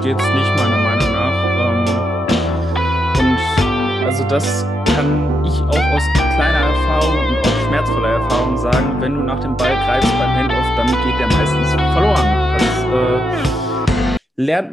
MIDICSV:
0, 0, Header, 1, 8, 480
1, 0, Start_track
1, 0, Tempo, 858001
1, 2003, Time_signature, 12, 3, 24, 8
1, 7928, End_track
2, 0, Start_track
2, 0, Title_t, "Electric slide guitar"
2, 0, Program_c, 0, 29
2, 2250, Note_on_c, 0, 77, 71
2, 2479, Note_off_c, 0, 77, 0
2, 2500, Note_on_c, 0, 74, 64
2, 2724, Note_off_c, 0, 74, 0
2, 2736, Note_on_c, 0, 71, 80
2, 2962, Note_off_c, 0, 71, 0
2, 7928, End_track
3, 0, Start_track
3, 0, Title_t, "Lead electric guitar"
3, 0, Program_c, 1, 29
3, 111, Note_on_c, 1, 74, 81
3, 1514, Note_off_c, 1, 74, 0
3, 1549, Note_on_c, 1, 71, 79
3, 1769, Note_off_c, 1, 71, 0
3, 1787, Note_on_c, 1, 69, 75
3, 2008, Note_off_c, 1, 69, 0
3, 2024, Note_on_c, 1, 67, 82
3, 2246, Note_off_c, 1, 67, 0
3, 3224, Note_on_c, 1, 79, 90
3, 3330, Note_off_c, 1, 79, 0
3, 3347, Note_on_c, 1, 82, 65
3, 3451, Note_off_c, 1, 82, 0
3, 3466, Note_on_c, 1, 79, 73
3, 3571, Note_off_c, 1, 79, 0
3, 3588, Note_on_c, 1, 74, 69
3, 3692, Note_off_c, 1, 74, 0
3, 3708, Note_on_c, 1, 72, 67
3, 4873, Note_off_c, 1, 72, 0
3, 5396, Note_on_c, 1, 67, 84
3, 5846, Note_off_c, 1, 67, 0
3, 5876, Note_on_c, 1, 69, 62
3, 6093, Note_off_c, 1, 69, 0
3, 6118, Note_on_c, 1, 71, 70
3, 6567, Note_off_c, 1, 71, 0
3, 6595, Note_on_c, 1, 66, 71
3, 7517, Note_off_c, 1, 66, 0
3, 7928, End_track
4, 0, Start_track
4, 0, Title_t, "Tonewheel organ"
4, 0, Program_c, 2, 16
4, 0, Note_on_c, 2, 60, 55
4, 0, Note_on_c, 2, 64, 57
4, 0, Note_on_c, 2, 66, 60
4, 0, Note_on_c, 2, 69, 54
4, 1979, Note_off_c, 2, 66, 0
4, 1980, Note_off_c, 2, 69, 0
4, 1981, Note_off_c, 2, 60, 0
4, 1982, Note_off_c, 2, 64, 0
4, 1996, Note_on_c, 2, 62, 57
4, 1997, Note_on_c, 2, 69, 53
4, 1999, Note_on_c, 2, 65, 63
4, 2001, Note_on_c, 2, 59, 56
4, 3425, Note_off_c, 2, 62, 0
4, 3426, Note_off_c, 2, 69, 0
4, 3427, Note_off_c, 2, 59, 0
4, 3427, Note_off_c, 2, 65, 0
4, 3433, Note_on_c, 2, 64, 59
4, 3434, Note_on_c, 2, 58, 57
4, 3434, Note_on_c, 2, 67, 58
4, 3437, Note_on_c, 2, 62, 62
4, 4864, Note_off_c, 2, 58, 0
4, 4864, Note_off_c, 2, 64, 0
4, 4864, Note_off_c, 2, 67, 0
4, 4866, Note_off_c, 2, 62, 0
4, 4875, Note_on_c, 2, 59, 59
4, 4876, Note_on_c, 2, 62, 60
4, 4876, Note_on_c, 2, 65, 61
4, 4876, Note_on_c, 2, 69, 63
4, 6305, Note_off_c, 2, 59, 0
4, 6305, Note_off_c, 2, 69, 0
4, 6306, Note_off_c, 2, 62, 0
4, 6306, Note_off_c, 2, 65, 0
4, 6319, Note_on_c, 2, 64, 56
4, 6320, Note_on_c, 2, 66, 56
4, 6322, Note_on_c, 2, 60, 59
4, 6325, Note_on_c, 2, 69, 54
4, 7747, Note_off_c, 2, 64, 0
4, 7748, Note_off_c, 2, 66, 0
4, 7749, Note_off_c, 2, 60, 0
4, 7750, Note_off_c, 2, 69, 0
4, 7759, Note_on_c, 2, 53, 43
4, 7765, Note_on_c, 2, 57, 36
4, 7766, Note_on_c, 2, 59, 43
4, 7928, Note_off_c, 2, 53, 0
4, 7928, Note_off_c, 2, 57, 0
4, 7928, Note_off_c, 2, 59, 0
4, 7928, End_track
5, 0, Start_track
5, 0, Title_t, "Upright piano"
5, 0, Program_c, 3, 0
5, 84, Note_on_c, 3, 60, 49
5, 86, Note_on_c, 3, 66, 49
5, 87, Note_on_c, 3, 64, 46
5, 263, Note_off_c, 3, 60, 0
5, 264, Note_off_c, 3, 66, 0
5, 265, Note_off_c, 3, 64, 0
5, 323, Note_on_c, 3, 60, 53
5, 323, Note_on_c, 3, 69, 59
5, 324, Note_on_c, 3, 64, 46
5, 503, Note_off_c, 3, 60, 0
5, 503, Note_off_c, 3, 64, 0
5, 503, Note_off_c, 3, 69, 0
5, 560, Note_on_c, 3, 64, 45
5, 560, Note_on_c, 3, 66, 48
5, 561, Note_on_c, 3, 60, 44
5, 741, Note_off_c, 3, 64, 0
5, 741, Note_off_c, 3, 66, 0
5, 742, Note_off_c, 3, 60, 0
5, 801, Note_on_c, 3, 60, 63
5, 801, Note_on_c, 3, 64, 54
5, 803, Note_on_c, 3, 66, 69
5, 982, Note_off_c, 3, 60, 0
5, 982, Note_off_c, 3, 64, 0
5, 983, Note_off_c, 3, 66, 0
5, 1040, Note_on_c, 3, 60, 61
5, 1043, Note_on_c, 3, 64, 49
5, 1045, Note_on_c, 3, 69, 71
5, 1221, Note_off_c, 3, 60, 0
5, 1223, Note_off_c, 3, 64, 0
5, 1224, Note_off_c, 3, 69, 0
5, 1277, Note_on_c, 3, 60, 60
5, 1280, Note_on_c, 3, 64, 52
5, 1282, Note_on_c, 3, 66, 62
5, 1460, Note_off_c, 3, 60, 0
5, 1461, Note_off_c, 3, 64, 0
5, 1462, Note_off_c, 3, 66, 0
5, 1516, Note_on_c, 3, 60, 48
5, 1519, Note_on_c, 3, 64, 44
5, 1520, Note_on_c, 3, 69, 50
5, 1699, Note_off_c, 3, 60, 0
5, 1701, Note_off_c, 3, 64, 0
5, 1701, Note_off_c, 3, 69, 0
5, 1758, Note_on_c, 3, 60, 48
5, 1759, Note_on_c, 3, 64, 43
5, 1761, Note_on_c, 3, 66, 53
5, 1940, Note_off_c, 3, 60, 0
5, 1941, Note_off_c, 3, 64, 0
5, 1942, Note_off_c, 3, 66, 0
5, 1997, Note_on_c, 3, 59, 58
5, 1997, Note_on_c, 3, 65, 50
5, 1998, Note_on_c, 3, 69, 56
5, 2180, Note_off_c, 3, 59, 0
5, 2180, Note_off_c, 3, 65, 0
5, 2180, Note_off_c, 3, 69, 0
5, 2239, Note_on_c, 3, 65, 47
5, 2240, Note_on_c, 3, 59, 54
5, 2240, Note_on_c, 3, 67, 58
5, 2421, Note_off_c, 3, 59, 0
5, 2421, Note_off_c, 3, 65, 0
5, 2421, Note_off_c, 3, 67, 0
5, 2477, Note_on_c, 3, 71, 62
5, 2478, Note_on_c, 3, 59, 53
5, 2480, Note_on_c, 3, 65, 46
5, 2660, Note_off_c, 3, 59, 0
5, 2660, Note_off_c, 3, 71, 0
5, 2661, Note_off_c, 3, 65, 0
5, 2715, Note_on_c, 3, 59, 57
5, 2717, Note_on_c, 3, 69, 56
5, 2718, Note_on_c, 3, 65, 50
5, 2899, Note_off_c, 3, 59, 0
5, 2900, Note_off_c, 3, 65, 0
5, 2900, Note_off_c, 3, 69, 0
5, 2958, Note_on_c, 3, 65, 52
5, 2959, Note_on_c, 3, 59, 56
5, 2959, Note_on_c, 3, 67, 66
5, 3141, Note_off_c, 3, 59, 0
5, 3141, Note_off_c, 3, 65, 0
5, 3141, Note_off_c, 3, 67, 0
5, 3201, Note_on_c, 3, 59, 50
5, 3202, Note_on_c, 3, 69, 61
5, 3203, Note_on_c, 3, 65, 49
5, 3382, Note_off_c, 3, 59, 0
5, 3382, Note_off_c, 3, 69, 0
5, 3383, Note_off_c, 3, 65, 0
5, 3441, Note_on_c, 3, 62, 45
5, 3447, Note_on_c, 3, 64, 46
5, 3447, Note_on_c, 3, 70, 53
5, 3622, Note_off_c, 3, 62, 0
5, 3625, Note_off_c, 3, 64, 0
5, 3625, Note_off_c, 3, 70, 0
5, 3682, Note_on_c, 3, 62, 50
5, 3684, Note_on_c, 3, 64, 47
5, 3685, Note_on_c, 3, 70, 55
5, 3863, Note_off_c, 3, 62, 0
5, 3863, Note_off_c, 3, 64, 0
5, 3864, Note_off_c, 3, 70, 0
5, 3925, Note_on_c, 3, 62, 50
5, 3925, Note_on_c, 3, 70, 52
5, 3926, Note_on_c, 3, 64, 42
5, 4104, Note_off_c, 3, 62, 0
5, 4104, Note_off_c, 3, 64, 0
5, 4104, Note_off_c, 3, 70, 0
5, 4167, Note_on_c, 3, 62, 44
5, 4167, Note_on_c, 3, 64, 42
5, 4169, Note_on_c, 3, 67, 53
5, 4345, Note_off_c, 3, 62, 0
5, 4345, Note_off_c, 3, 64, 0
5, 4346, Note_off_c, 3, 67, 0
5, 4409, Note_on_c, 3, 62, 58
5, 4409, Note_on_c, 3, 64, 50
5, 4411, Note_on_c, 3, 70, 58
5, 4586, Note_off_c, 3, 62, 0
5, 4586, Note_off_c, 3, 64, 0
5, 4587, Note_off_c, 3, 70, 0
5, 4647, Note_on_c, 3, 62, 58
5, 4648, Note_on_c, 3, 64, 55
5, 4652, Note_on_c, 3, 69, 60
5, 4825, Note_off_c, 3, 62, 0
5, 4825, Note_off_c, 3, 64, 0
5, 4827, Note_off_c, 3, 69, 0
5, 4886, Note_on_c, 3, 59, 62
5, 4888, Note_on_c, 3, 69, 70
5, 4889, Note_on_c, 3, 65, 59
5, 5065, Note_off_c, 3, 59, 0
5, 5066, Note_off_c, 3, 65, 0
5, 5066, Note_off_c, 3, 69, 0
5, 5130, Note_on_c, 3, 59, 56
5, 5133, Note_on_c, 3, 71, 63
5, 5134, Note_on_c, 3, 65, 57
5, 5306, Note_off_c, 3, 59, 0
5, 5308, Note_off_c, 3, 65, 0
5, 5308, Note_off_c, 3, 71, 0
5, 5369, Note_on_c, 3, 69, 47
5, 5370, Note_on_c, 3, 65, 42
5, 5371, Note_on_c, 3, 59, 46
5, 5546, Note_off_c, 3, 69, 0
5, 5547, Note_off_c, 3, 59, 0
5, 5547, Note_off_c, 3, 65, 0
5, 5607, Note_on_c, 3, 59, 46
5, 5608, Note_on_c, 3, 65, 40
5, 5610, Note_on_c, 3, 69, 48
5, 5785, Note_off_c, 3, 59, 0
5, 5786, Note_off_c, 3, 65, 0
5, 5787, Note_off_c, 3, 69, 0
5, 5846, Note_on_c, 3, 59, 45
5, 5847, Note_on_c, 3, 65, 46
5, 5848, Note_on_c, 3, 67, 50
5, 6024, Note_off_c, 3, 59, 0
5, 6025, Note_off_c, 3, 65, 0
5, 6025, Note_off_c, 3, 67, 0
5, 6083, Note_on_c, 3, 59, 50
5, 6084, Note_on_c, 3, 65, 49
5, 6086, Note_on_c, 3, 69, 60
5, 6263, Note_off_c, 3, 59, 0
5, 6264, Note_off_c, 3, 65, 0
5, 6265, Note_off_c, 3, 69, 0
5, 6326, Note_on_c, 3, 60, 47
5, 6327, Note_on_c, 3, 64, 42
5, 6330, Note_on_c, 3, 66, 49
5, 6504, Note_off_c, 3, 60, 0
5, 6505, Note_off_c, 3, 64, 0
5, 6507, Note_off_c, 3, 66, 0
5, 6559, Note_on_c, 3, 60, 51
5, 6559, Note_on_c, 3, 66, 48
5, 6560, Note_on_c, 3, 64, 43
5, 6741, Note_off_c, 3, 60, 0
5, 6741, Note_off_c, 3, 66, 0
5, 6742, Note_off_c, 3, 64, 0
5, 6801, Note_on_c, 3, 60, 48
5, 6803, Note_on_c, 3, 64, 46
5, 6805, Note_on_c, 3, 66, 52
5, 6982, Note_off_c, 3, 60, 0
5, 6983, Note_off_c, 3, 64, 0
5, 6984, Note_off_c, 3, 66, 0
5, 7040, Note_on_c, 3, 64, 41
5, 7041, Note_on_c, 3, 60, 46
5, 7043, Note_on_c, 3, 66, 49
5, 7222, Note_off_c, 3, 60, 0
5, 7222, Note_off_c, 3, 64, 0
5, 7223, Note_off_c, 3, 66, 0
5, 7278, Note_on_c, 3, 64, 52
5, 7279, Note_on_c, 3, 60, 56
5, 7281, Note_on_c, 3, 69, 55
5, 7461, Note_off_c, 3, 60, 0
5, 7461, Note_off_c, 3, 64, 0
5, 7462, Note_off_c, 3, 69, 0
5, 7516, Note_on_c, 3, 60, 58
5, 7519, Note_on_c, 3, 64, 53
5, 7522, Note_on_c, 3, 69, 65
5, 7700, Note_off_c, 3, 60, 0
5, 7701, Note_off_c, 3, 64, 0
5, 7703, Note_off_c, 3, 69, 0
5, 7759, Note_on_c, 3, 59, 55
5, 7763, Note_on_c, 3, 65, 56
5, 7763, Note_on_c, 3, 69, 59
5, 7928, Note_off_c, 3, 59, 0
5, 7928, Note_off_c, 3, 65, 0
5, 7928, Note_off_c, 3, 69, 0
5, 7928, End_track
6, 0, Start_track
6, 0, Title_t, "Clean electric guitar"
6, 0, Program_c, 4, 27
6, 1277, Note_on_c, 4, 64, 74
6, 1280, Note_on_c, 4, 60, 69
6, 1285, Note_on_c, 4, 54, 60
6, 1288, Note_on_c, 4, 50, 56
6, 1424, Note_off_c, 4, 64, 0
6, 1425, Note_off_c, 4, 60, 0
6, 1428, Note_off_c, 4, 54, 0
6, 1429, Note_off_c, 4, 50, 0
6, 1996, Note_on_c, 4, 55, 62
6, 2000, Note_on_c, 4, 59, 61
6, 2004, Note_on_c, 4, 65, 66
6, 2006, Note_on_c, 4, 69, 61
6, 2143, Note_off_c, 4, 55, 0
6, 2145, Note_off_c, 4, 59, 0
6, 2147, Note_off_c, 4, 65, 0
6, 2148, Note_off_c, 4, 69, 0
6, 2720, Note_on_c, 4, 69, 67
6, 2724, Note_on_c, 4, 65, 53
6, 2727, Note_on_c, 4, 59, 51
6, 2730, Note_on_c, 4, 55, 54
6, 2865, Note_off_c, 4, 69, 0
6, 2867, Note_off_c, 4, 65, 0
6, 2869, Note_off_c, 4, 59, 0
6, 2870, Note_off_c, 4, 55, 0
6, 3439, Note_on_c, 4, 48, 64
6, 3444, Note_on_c, 4, 58, 65
6, 3447, Note_on_c, 4, 62, 65
6, 3450, Note_on_c, 4, 64, 76
6, 3585, Note_off_c, 4, 48, 0
6, 3587, Note_off_c, 4, 58, 0
6, 3589, Note_off_c, 4, 62, 0
6, 3590, Note_off_c, 4, 64, 0
6, 4163, Note_on_c, 4, 64, 59
6, 4167, Note_on_c, 4, 62, 53
6, 4169, Note_on_c, 4, 58, 51
6, 4171, Note_on_c, 4, 48, 46
6, 4307, Note_off_c, 4, 64, 0
6, 4309, Note_off_c, 4, 62, 0
6, 4310, Note_off_c, 4, 58, 0
6, 4311, Note_off_c, 4, 48, 0
6, 4887, Note_on_c, 4, 55, 67
6, 4890, Note_on_c, 4, 59, 70
6, 4893, Note_on_c, 4, 65, 68
6, 4897, Note_on_c, 4, 69, 77
6, 5029, Note_off_c, 4, 55, 0
6, 5030, Note_off_c, 4, 59, 0
6, 5032, Note_off_c, 4, 65, 0
6, 5034, Note_off_c, 4, 69, 0
6, 5603, Note_on_c, 4, 69, 52
6, 5608, Note_on_c, 4, 65, 46
6, 5610, Note_on_c, 4, 59, 42
6, 5613, Note_on_c, 4, 55, 42
6, 5747, Note_off_c, 4, 69, 0
6, 5749, Note_off_c, 4, 65, 0
6, 5751, Note_off_c, 4, 59, 0
6, 5752, Note_off_c, 4, 55, 0
6, 6322, Note_on_c, 4, 50, 64
6, 6325, Note_on_c, 4, 54, 66
6, 6327, Note_on_c, 4, 60, 65
6, 6331, Note_on_c, 4, 64, 66
6, 6466, Note_off_c, 4, 50, 0
6, 6468, Note_off_c, 4, 54, 0
6, 6469, Note_off_c, 4, 60, 0
6, 6471, Note_off_c, 4, 64, 0
6, 7044, Note_on_c, 4, 64, 58
6, 7048, Note_on_c, 4, 60, 49
6, 7049, Note_on_c, 4, 54, 45
6, 7055, Note_on_c, 4, 50, 45
6, 7188, Note_off_c, 4, 64, 0
6, 7190, Note_off_c, 4, 54, 0
6, 7190, Note_off_c, 4, 60, 0
6, 7193, Note_off_c, 4, 50, 0
6, 7762, Note_on_c, 4, 55, 55
6, 7766, Note_on_c, 4, 59, 56
6, 7767, Note_on_c, 4, 65, 64
6, 7772, Note_on_c, 4, 69, 63
6, 7907, Note_off_c, 4, 55, 0
6, 7909, Note_off_c, 4, 59, 0
6, 7910, Note_off_c, 4, 65, 0
6, 7912, Note_off_c, 4, 69, 0
6, 7928, End_track
7, 0, Start_track
7, 0, Title_t, "Upright bass"
7, 0, Program_c, 5, 32
7, 0, Note_on_c, 5, 43, 70
7, 540, Note_off_c, 5, 43, 0
7, 564, Note_on_c, 5, 42, 69
7, 1262, Note_off_c, 5, 42, 0
7, 1280, Note_on_c, 5, 40, 79
7, 1980, Note_off_c, 5, 40, 0
7, 2003, Note_on_c, 5, 43, 73
7, 2701, Note_off_c, 5, 43, 0
7, 2723, Note_on_c, 5, 38, 73
7, 3421, Note_off_c, 5, 38, 0
7, 3441, Note_on_c, 5, 36, 73
7, 4140, Note_off_c, 5, 36, 0
7, 4163, Note_on_c, 5, 33, 79
7, 4861, Note_off_c, 5, 33, 0
7, 4883, Note_on_c, 5, 31, 71
7, 5581, Note_off_c, 5, 31, 0
7, 5605, Note_on_c, 5, 35, 76
7, 6303, Note_off_c, 5, 35, 0
7, 6324, Note_on_c, 5, 38, 78
7, 7022, Note_off_c, 5, 38, 0
7, 7045, Note_on_c, 5, 33, 81
7, 7743, Note_off_c, 5, 33, 0
7, 7761, Note_on_c, 5, 31, 58
7, 7928, Note_off_c, 5, 31, 0
7, 7928, End_track
8, 0, Start_track
8, 0, Title_t, "Drums"
8, 320, Note_on_c, 9, 42, 48
8, 376, Note_off_c, 9, 42, 0
8, 562, Note_on_c, 9, 36, 70
8, 562, Note_on_c, 9, 42, 70
8, 618, Note_off_c, 9, 36, 0
8, 618, Note_off_c, 9, 42, 0
8, 1042, Note_on_c, 9, 42, 52
8, 1098, Note_off_c, 9, 42, 0
8, 1281, Note_on_c, 9, 42, 63
8, 1292, Note_on_c, 9, 38, 89
8, 1337, Note_off_c, 9, 42, 0
8, 1348, Note_off_c, 9, 38, 0
8, 1760, Note_on_c, 9, 42, 49
8, 1761, Note_on_c, 9, 36, 61
8, 1816, Note_off_c, 9, 42, 0
8, 1817, Note_off_c, 9, 36, 0
8, 2001, Note_on_c, 9, 36, 96
8, 2001, Note_on_c, 9, 42, 74
8, 2057, Note_off_c, 9, 36, 0
8, 2057, Note_off_c, 9, 42, 0
8, 2480, Note_on_c, 9, 42, 50
8, 2535, Note_off_c, 9, 42, 0
8, 2719, Note_on_c, 9, 42, 76
8, 2730, Note_on_c, 9, 38, 97
8, 2774, Note_off_c, 9, 42, 0
8, 2786, Note_off_c, 9, 38, 0
8, 3201, Note_on_c, 9, 42, 52
8, 3257, Note_off_c, 9, 42, 0
8, 3440, Note_on_c, 9, 36, 66
8, 3440, Note_on_c, 9, 42, 71
8, 3496, Note_off_c, 9, 36, 0
8, 3496, Note_off_c, 9, 42, 0
8, 3922, Note_on_c, 9, 42, 58
8, 3978, Note_off_c, 9, 42, 0
8, 4160, Note_on_c, 9, 42, 73
8, 4171, Note_on_c, 9, 38, 84
8, 4216, Note_off_c, 9, 42, 0
8, 4227, Note_off_c, 9, 38, 0
8, 4641, Note_on_c, 9, 42, 48
8, 4652, Note_on_c, 9, 38, 27
8, 4697, Note_off_c, 9, 42, 0
8, 4708, Note_off_c, 9, 38, 0
8, 4880, Note_on_c, 9, 42, 65
8, 4883, Note_on_c, 9, 36, 92
8, 4936, Note_off_c, 9, 42, 0
8, 4939, Note_off_c, 9, 36, 0
8, 5363, Note_on_c, 9, 42, 46
8, 5419, Note_off_c, 9, 42, 0
8, 5602, Note_on_c, 9, 42, 74
8, 5613, Note_on_c, 9, 38, 99
8, 5658, Note_off_c, 9, 42, 0
8, 5669, Note_off_c, 9, 38, 0
8, 6083, Note_on_c, 9, 42, 54
8, 6139, Note_off_c, 9, 42, 0
8, 6323, Note_on_c, 9, 42, 73
8, 6324, Note_on_c, 9, 36, 69
8, 6379, Note_off_c, 9, 42, 0
8, 6380, Note_off_c, 9, 36, 0
8, 6802, Note_on_c, 9, 42, 56
8, 6858, Note_off_c, 9, 42, 0
8, 7042, Note_on_c, 9, 42, 75
8, 7053, Note_on_c, 9, 38, 94
8, 7098, Note_off_c, 9, 42, 0
8, 7109, Note_off_c, 9, 38, 0
8, 7522, Note_on_c, 9, 42, 53
8, 7523, Note_on_c, 9, 36, 62
8, 7578, Note_off_c, 9, 42, 0
8, 7579, Note_off_c, 9, 36, 0
8, 7761, Note_on_c, 9, 49, 78
8, 7763, Note_on_c, 9, 36, 81
8, 7817, Note_off_c, 9, 49, 0
8, 7819, Note_off_c, 9, 36, 0
8, 7928, End_track
0, 0, End_of_file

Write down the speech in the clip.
geht es nicht, meiner Meinung nach. Ähm, und also das kann ich auch aus kleiner Erfahrung und auch schmerzvoller Erfahrung sagen, wenn du nach dem Ball greifst beim Handoff, dann geht der meistens verloren. Das äh, lernt